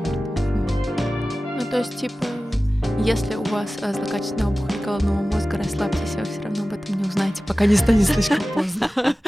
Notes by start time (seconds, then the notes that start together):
0.04 F1 D#3 G#3 A#3 G4, closed hi-hat
0.36 G1 D3 G3 A#3 F4, closed hi-hat
0.67 G1 C5 C6, closed hi-hat
0.84 D3 G3 A#3 F4, closed hi-hat
0.96 A#1 D3 G3 A#3 F4 D5 D6, snare, closed hi-hat
1.30 closed hi-hat
1.45 F5 F6
1.60 closed hi-hat
1.91 closed hi-hat
2.09 closed hi-hat
2.22 snare, closed hi-hat
2.52 G#1, closed hi-hat
2.82 A#1 D3 G#3 C4 G4, closed hi-hat
3.16 closed hi-hat
3.31 closed hi-hat
3.45 snare, closed hi-hat
3.78 closed hi-hat
3.93 D3 G#3 C4 G4
4.08 closed hi-hat
4.38 C2, closed hi-hat
4.56 closed hi-hat
4.68 D3 G#3 C4 G4, snare, closed hi-hat
5.00 D#2 D#3 G3 D4 F4, closed hi-hat
5.31 D#2 D#3 G3 D4 F4, closed hi-hat
5.62 D2, closed hi-hat
5.78 D#3 G3 D4 F4, closed hi-hat
5.92 D#2 D#3 G3 D4 F4, snare, closed hi-hat
6.25 closed hi-hat
6.55 closed hi-hat
6.86 closed hi-hat
7.04 closed hi-hat
7.17 snare, closed hi-hat
7.47 D#2, closed hi-hat
7.77 F1 D#3 G#3 A#3 G4 F5 F6, kick, closed hi-hat
8.09 D#5 D#6, closed hi-hat
8.26 closed hi-hat
8.40 C5 C6, snare, closed hi-hat